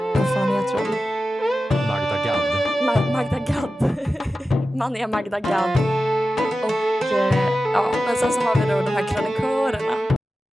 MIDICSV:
0, 0, Header, 1, 5, 480
1, 0, Start_track
1, 0, Tempo, 621762
1, 1323, Time_signature, 9, 3, 24, 8
1, 7845, End_track
2, 0, Start_track
2, 0, Title_t, "Kamancheh"
2, 0, Program_c, 0, 110
2, 0, Note_on_c, 0, 69, 82
2, 127, Note_on_c, 0, 72, 100
2, 139, Note_off_c, 0, 69, 0
2, 369, Note_on_c, 0, 71, 89
2, 380, Note_off_c, 0, 72, 0
2, 604, Note_on_c, 0, 69, 83
2, 616, Note_off_c, 0, 71, 0
2, 1082, Note_off_c, 0, 69, 0
2, 1087, Note_on_c, 0, 72, 94
2, 1309, Note_off_c, 0, 72, 0
2, 1329, Note_on_c, 0, 74, 106
2, 2977, Note_off_c, 0, 74, 0
2, 4203, Note_on_c, 0, 65, 88
2, 4445, Note_on_c, 0, 69, 105
2, 4457, Note_off_c, 0, 65, 0
2, 4930, Note_on_c, 0, 71, 97
2, 4942, Note_off_c, 0, 69, 0
2, 4975, Note_on_c, 0, 69, 71
2, 4987, Note_off_c, 0, 71, 0
2, 5036, Note_on_c, 0, 71, 88
2, 5047, Note_off_c, 0, 69, 0
2, 5161, Note_off_c, 0, 71, 0
2, 5165, Note_on_c, 0, 69, 95
2, 5415, Note_on_c, 0, 72, 97
2, 5427, Note_off_c, 0, 69, 0
2, 5649, Note_off_c, 0, 72, 0
2, 5658, Note_on_c, 0, 71, 109
2, 5904, Note_on_c, 0, 69, 97
2, 5916, Note_off_c, 0, 71, 0
2, 6142, Note_on_c, 0, 71, 93
2, 6154, Note_off_c, 0, 69, 0
2, 6610, Note_on_c, 0, 69, 93
2, 6622, Note_off_c, 0, 71, 0
2, 6857, Note_on_c, 0, 68, 83
2, 6868, Note_off_c, 0, 69, 0
2, 7092, Note_on_c, 0, 69, 84
2, 7104, Note_off_c, 0, 68, 0
2, 7560, Note_off_c, 0, 69, 0
2, 7565, Note_on_c, 0, 69, 74
2, 7785, Note_off_c, 0, 69, 0
2, 7845, End_track
3, 0, Start_track
3, 0, Title_t, "Bouzouki"
3, 0, Program_c, 1, 25
3, 0, Note_on_c, 1, 53, 54
3, 121, Note_on_c, 1, 60, 73
3, 137, Note_off_c, 1, 53, 0
3, 600, Note_off_c, 1, 60, 0
3, 603, Note_on_c, 1, 57, 68
3, 655, Note_on_c, 1, 56, 60
3, 658, Note_off_c, 1, 57, 0
3, 709, Note_off_c, 1, 56, 0
3, 711, Note_on_c, 1, 57, 66
3, 1321, Note_on_c, 1, 62, 71
3, 1342, Note_off_c, 1, 57, 0
3, 2974, Note_off_c, 1, 62, 0
3, 4207, Note_on_c, 1, 53, 66
3, 4251, Note_off_c, 1, 53, 0
3, 4254, Note_on_c, 1, 56, 56
3, 4306, Note_off_c, 1, 56, 0
3, 4309, Note_on_c, 1, 53, 69
3, 4434, Note_off_c, 1, 53, 0
3, 4451, Note_on_c, 1, 57, 76
3, 4921, Note_off_c, 1, 57, 0
3, 4924, Note_on_c, 1, 59, 79
3, 5017, Note_off_c, 1, 59, 0
3, 5026, Note_on_c, 1, 59, 70
3, 5162, Note_off_c, 1, 59, 0
3, 5165, Note_on_c, 1, 57, 84
3, 5410, Note_off_c, 1, 57, 0
3, 5413, Note_on_c, 1, 60, 86
3, 5649, Note_off_c, 1, 60, 0
3, 5652, Note_on_c, 1, 59, 88
3, 6117, Note_off_c, 1, 59, 0
3, 6127, Note_on_c, 1, 59, 85
3, 6479, Note_off_c, 1, 59, 0
3, 6488, Note_on_c, 1, 59, 77
3, 6596, Note_off_c, 1, 59, 0
3, 6601, Note_on_c, 1, 57, 71
3, 6824, Note_off_c, 1, 57, 0
3, 6843, Note_on_c, 1, 56, 70
3, 7014, Note_off_c, 1, 56, 0
3, 7029, Note_on_c, 1, 59, 58
3, 7075, Note_off_c, 1, 59, 0
3, 7078, Note_on_c, 1, 57, 70
3, 7552, Note_off_c, 1, 57, 0
3, 7561, Note_on_c, 1, 57, 64
3, 7783, Note_off_c, 1, 57, 0
3, 7845, End_track
4, 0, Start_track
4, 0, Title_t, "Darbuka"
4, 114, Note_on_c, 9, 64, 83
4, 191, Note_off_c, 9, 64, 0
4, 598, Note_on_c, 9, 63, 60
4, 675, Note_off_c, 9, 63, 0
4, 835, Note_on_c, 9, 62, 24
4, 912, Note_off_c, 9, 62, 0
4, 1316, Note_on_c, 9, 64, 81
4, 1393, Note_off_c, 9, 64, 0
4, 1562, Note_on_c, 9, 62, 22
4, 1639, Note_off_c, 9, 62, 0
4, 1804, Note_on_c, 9, 63, 65
4, 1882, Note_off_c, 9, 63, 0
4, 2047, Note_on_c, 9, 63, 57
4, 2124, Note_off_c, 9, 63, 0
4, 2165, Note_on_c, 9, 62, 23
4, 2243, Note_off_c, 9, 62, 0
4, 2279, Note_on_c, 9, 64, 83
4, 2356, Note_off_c, 9, 64, 0
4, 2765, Note_on_c, 9, 63, 56
4, 2842, Note_off_c, 9, 63, 0
4, 3005, Note_on_c, 9, 63, 46
4, 3082, Note_off_c, 9, 63, 0
4, 3126, Note_on_c, 9, 62, 56
4, 3203, Note_off_c, 9, 62, 0
4, 3243, Note_on_c, 9, 63, 76
4, 3321, Note_off_c, 9, 63, 0
4, 3359, Note_on_c, 9, 62, 76
4, 3436, Note_off_c, 9, 62, 0
4, 3478, Note_on_c, 9, 64, 81
4, 3555, Note_off_c, 9, 64, 0
4, 3963, Note_on_c, 9, 63, 65
4, 4041, Note_off_c, 9, 63, 0
4, 4200, Note_on_c, 9, 63, 62
4, 4278, Note_off_c, 9, 63, 0
4, 4321, Note_on_c, 9, 62, 24
4, 4398, Note_off_c, 9, 62, 0
4, 4438, Note_on_c, 9, 64, 90
4, 4515, Note_off_c, 9, 64, 0
4, 4919, Note_on_c, 9, 63, 72
4, 4996, Note_off_c, 9, 63, 0
4, 5159, Note_on_c, 9, 62, 26
4, 5236, Note_off_c, 9, 62, 0
4, 5641, Note_on_c, 9, 64, 85
4, 5718, Note_off_c, 9, 64, 0
4, 6121, Note_on_c, 9, 63, 74
4, 6198, Note_off_c, 9, 63, 0
4, 6358, Note_on_c, 9, 63, 61
4, 6435, Note_off_c, 9, 63, 0
4, 6478, Note_on_c, 9, 62, 24
4, 6555, Note_off_c, 9, 62, 0
4, 6598, Note_on_c, 9, 64, 93
4, 6675, Note_off_c, 9, 64, 0
4, 7079, Note_on_c, 9, 63, 74
4, 7157, Note_off_c, 9, 63, 0
4, 7324, Note_on_c, 9, 62, 25
4, 7401, Note_off_c, 9, 62, 0
4, 7796, Note_on_c, 9, 64, 91
4, 7845, Note_off_c, 9, 64, 0
4, 7845, End_track
5, 0, Start_track
5, 0, Title_t, "Frame drum"
5, 115, Note_on_c, 9, 64, 86
5, 192, Note_off_c, 9, 64, 0
5, 595, Note_on_c, 9, 64, 59
5, 673, Note_off_c, 9, 64, 0
5, 1317, Note_on_c, 9, 64, 84
5, 1395, Note_off_c, 9, 64, 0
5, 1808, Note_on_c, 9, 64, 58
5, 1885, Note_off_c, 9, 64, 0
5, 2049, Note_on_c, 9, 64, 54
5, 2126, Note_off_c, 9, 64, 0
5, 2285, Note_on_c, 9, 64, 97
5, 2362, Note_off_c, 9, 64, 0
5, 2767, Note_on_c, 9, 64, 62
5, 2845, Note_off_c, 9, 64, 0
5, 3486, Note_on_c, 9, 64, 89
5, 3563, Note_off_c, 9, 64, 0
5, 3963, Note_on_c, 9, 64, 64
5, 4040, Note_off_c, 9, 64, 0
5, 4201, Note_on_c, 9, 64, 68
5, 4278, Note_off_c, 9, 64, 0
5, 4448, Note_on_c, 9, 64, 90
5, 4525, Note_off_c, 9, 64, 0
5, 4924, Note_on_c, 9, 64, 73
5, 5001, Note_off_c, 9, 64, 0
5, 5647, Note_on_c, 9, 64, 78
5, 5724, Note_off_c, 9, 64, 0
5, 6120, Note_on_c, 9, 64, 67
5, 6197, Note_off_c, 9, 64, 0
5, 6364, Note_on_c, 9, 64, 74
5, 6441, Note_off_c, 9, 64, 0
5, 6604, Note_on_c, 9, 64, 90
5, 6681, Note_off_c, 9, 64, 0
5, 7084, Note_on_c, 9, 64, 63
5, 7161, Note_off_c, 9, 64, 0
5, 7799, Note_on_c, 9, 64, 85
5, 7845, Note_off_c, 9, 64, 0
5, 7845, End_track
0, 0, End_of_file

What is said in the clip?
vad fan heter hon? Magda Gad. Ma- Magda Gad. man är Magda Gad. Och eh, ja, men sen så har vi då de här krönikörerna.